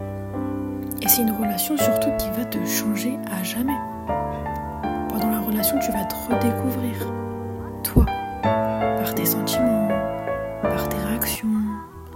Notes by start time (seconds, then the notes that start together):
Already playing: G2 G4 D5
0.33 G3 C4 D4
1.06 G5
1.42 F5
1.79 A2 A4 C#5 E5
2.54 A3 C#4 E4
3.68 A5
4.07 D2 D5 F5 A#5
4.46 A5
4.83 A3 D4 F4 G5
5.20 F5
5.59 E5
5.76 F5
5.94 A5
6.31 G2 A#4 D5 G5
7.01 A#3 G4 A#4
8.07 G5
8.43 A2 C#5 E5 A5
8.81 A4 C#5 F5
9.16 E3 A3 C#4
9.53 E5
9.90 C#5
10.27 C#5
10.63 D2 F4 A4 D5